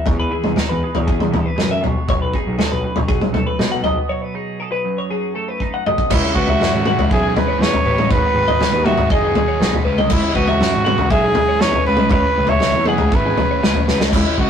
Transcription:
Already playing: G#3 G#4
0.05 E2 C#5, kick, floor tom
0.20 B4
0.31 E3 G#4
0.44 E2, mid tom
0.56 D#4 A4, snare, floor tom
0.69 E2 B4
0.84 G#4
0.95 E2 C#5, floor tom
1.07 B2 G#4, kick
1.20 E2, mid tom
1.31 E3 A4, floor tom, mid tom
1.46 B4
1.56 F#2 G#3, snare, mid tom
1.71 E5
1.81 B1 B2 C#5, floor tom
2.08 B1 F#3 C#5, kick, floor tom
2.22 B4
2.34 D#4 G#4, kick
2.47 B1
2.58 G#4 A4, snare, floor tom
2.72 B1 B4
2.83 F#2
2.96 B1 C#5, floor tom
3.08 F#3 G#4, kick
3.21 B1, mid tom
3.33 A3 A4, floor tom, mid tom
3.47 B4
3.59 B2 D#4, snare, mid tom
3.72 F#5
3.82 B1 B2 D#5, floor tom
4.09 F#3 C#5
4.22 B4
4.34 D#4 G#4
4.60 G#4 A4
4.72 B4
4.85 F#2
4.98 C#5
5.10 F#3 G#4
5.35 A3 A4
5.48 B4
5.60 D#4, kick
5.74 F#5
5.86 B2 D#5, mid tom
5.98 kick
6.10 C#2 C#3 G#3 B3 C#4 E4 C#5, kick, floor tom, crash
6.23 C#4
6.35 C#2 B3 F#4 B4, kick
6.47 E5, floor tom
6.60 F#2 C#3 E3 G#3 C#4 E4, snare, mid tom
6.73 G#1 C#5
6.86 G#3 C#4 E4 F#5, mid tom
6.98 C#2, floor tom
7.09 B1 C#3 G#3 C#4 E4 G#4 E5, kick
7.14 B3
7.23 G#4
7.37 G#2 B3 B4, floor tom, mid tom
7.48 C#4 C#5
7.59 E2 C#3 G#3 C#4 E4 B4 C#5, snare
7.63 B3
7.74 floor tom
7.85 A1 G#3 C#4 E4 B4
7.98 D#5, mid tom
8.09 G#1 G#2 D#3 G#3 B3 D#4 B4 C#5, kick, floor tom
8.13 F#4
8.34 G#1 D#4 B4
8.48 D#5, floor tom
8.59 C#2 D#3 G#3 B3 D#4 F#4, snare, mid tom
8.72 D#2 B4
8.84 G#3 B3 D#4 F#4 E5, mid tom
8.98 G#1, floor tom
9.10 F#1 D#3 G#3 B3 D#4 G#4 D#5, kick
9.24 G#4
9.35 G#2 F#4, floor tom, mid tom
9.48 C#5
9.60 B1 G#2 D#3 G#3 B3 D#4 B4, snare
9.73 floor tom
9.84 C#2 C#3 G#3 C#4 E4 B4
9.98 D#5, mid tom
10.10 C#2 C#3 G#3 B3 C#4 E4 C#5, kick, floor tom, crash
10.35 C#2 E3 C#4 F#4 B4, kick
10.47 E5, floor tom
10.61 F#2 C#3 G#3 C#4 E4, snare, mid tom
10.73 G#1 C#5
10.85 G#3 B3 C#4 E4 F#5, mid tom
10.98 C#2, floor tom
11.10 B1 G#2 C#3 G#3 C#4 E4 G#4 E5, kick
11.24 G#4
11.35 B3, floor tom, mid tom
11.49 C#5
11.60 E2 C#3 G#3 C#4 E4 B4 C#5, snare
11.73 floor tom
11.85 C#2 C#3 G#3 C#4 E4 B4
11.97 D#5, mid tom
12.10 C#2 C#3 E3 A3 C#4 E4 B4 C#5, kick, floor tom
12.14 G#3 B3 G#4
12.37 C#2 B4
12.47 C#5 E5, floor tom
12.60 C#2 C#3 E3 A3 B3 C#4 E4, snare, mid tom
12.75 E2 C#5
12.85 A3 B3 C#4 E4 G#4 F#5, mid tom
12.98 C#2, floor tom
13.12 G#1 C#3 A3 C#4 E4 B4 E5, kick
13.26 G#4
13.37 C#3 B3, floor tom, mid tom
13.51 C#5
13.62 C#2 C#3 A3 C#4 E4 B4, snare
13.75 floor tom
13.88 C#2 A3 B3 C#4 E4 B4, snare
14.00 D#5, snare
14.13 C#2 C#3 E3 G#3 B3 C#4 E4 C#5, kick, floor tom, splash, crash
14.38 C#2 B3 F#4 B4, kick

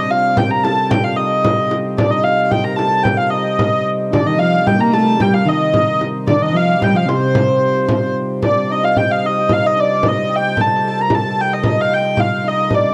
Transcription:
Already playing: C3 G3 C4 D4 G4 D#5
0.10 F4 F5, frame drum
0.36 G4 G5, frame drum
0.49 A#4 A#5
0.63 A4 A5, frame drum
0.90 G4 G5, frame drum
1.03 F4 F5
1.16 D#4 D#5, frame drum
1.44 frame drum
1.71 frame drum
1.98 D4 D5, frame drum
2.09 D#4 D#5
2.23 F4 F5, frame drum
2.50 G4 G5, frame drum
2.64 A#4 A#5
2.76 A4 A5, frame drum
3.03 G4 G5, frame drum
3.17 F4 F5
3.30 D#4 D#5, frame drum
3.59 D#4, frame drum
4.11 C3 D3 G3 D4 D#4 D5, frame drum
4.25 D#3 D#4 D#5
4.38 F3 F4 F5, frame drum
4.64 G3 G4 G5, frame drum
4.78 A#3 A#5
4.83 A#4
4.91 A3 A5, frame drum
5.01 A#4
5.19 G3 G4 G5, frame drum
5.34 F4 F5
5.45 D#3 D#4 D#5, frame drum
5.74 frame drum
6.01 frame drum
6.27 D3 D4 D5, frame drum
6.41 D#3 D#4 D#5
6.53 F3 F4 F5, frame drum
6.80 G3 G4 G5, frame drum
6.94 F3 F4 F5
7.06 C3 C4 C5, frame drum
7.35 frame drum
7.89 frame drum
8.42 C3 G3 D4 D5, frame drum
8.69 D#4 D#5
8.82 F4 F5
8.96 G4 G5, frame drum
9.10 F4 F5
9.23 D#4 D#5, frame drum
9.49 F4 F5, frame drum
9.63 D#4 D#5
9.76 D4 D5
10.03 D#4, frame drum
10.08 D#5
10.29 G4, frame drum
10.36 G5
10.56 A4, frame drum
10.61 A5
10.84 A4 A5
10.98 A#4 A#5
11.10 A4, frame drum
11.15 A4 A5
11.24 A4
11.38 G4 G5, frame drum
11.53 D#5
11.63 D#4, frame drum
11.68 D#5
11.76 F4
11.81 F5
11.89 G4
11.94 G5
12.15 F4, frame drum
12.20 F5
12.44 D#4 D#5
12.51 D#4
12.57 D#4
12.71 C3 G3 D4 D5, frame drum

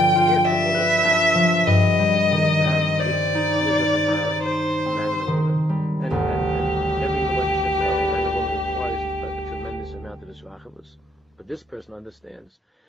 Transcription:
Already playing: G2 D3 F3 D4 F4 B4 D5 G5
0.15 F4
0.44 D5 E5
0.74 B4
1.04 D4
1.35 F3
1.67 G2 D#5
1.99 G3
2.32 D#3
2.66 C4
2.99 C5 D5
3.35 D#4
3.70 C5
4.08 D#4
4.45 C5
4.86 C4
5.27 D#3
5.69 G3
6.08 G1 D2 G4
7.78 G4 B4
7.82 D5

